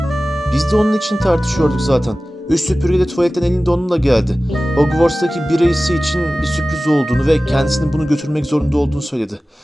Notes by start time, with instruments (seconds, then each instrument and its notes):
Already playing: fingered electric bass C#2, fm electric piano F#3 A3 B3 D4 A4
0.03 melodica C#5
0.10 melodica D5
0.46 fingered electric bass C#2
1.20 fingered electric bass A#1, melodica B4
1.53 fingered electric bass B1, fm electric piano F#3 B3 C#4
1.59 fm electric piano D4 A4
2.12 muted fingered electric bass stroke
2.50 muted fingered electric bass stroke
2.68 fingered electric bass C#2
3.42 fingered electric bass B1
3.98 fingered electric bass B1
4.16 fingered electric bass B1
4.49 fingered electric bass C2, fm electric piano G3 A#3 C4
4.54 fm electric piano D#4 A#4, melodica D#5
4.91 melodica G5
5.09 muted fingered electric bass stroke
5.28 melodica F5
5.46 muted fingered electric bass stroke
5.64 fingered electric bass D2, melodica D#5
6.39 fingered electric bass D2
7.12 fingered electric bass B1, melodica C5
7.46 fingered electric bass C2, fm electric piano G3 C4 D4
7.52 fm electric piano D#4 C5
8.05 muted fingered electric bass stroke
8.42 muted fingered electric bass stroke
8.61 fingered electric bass D2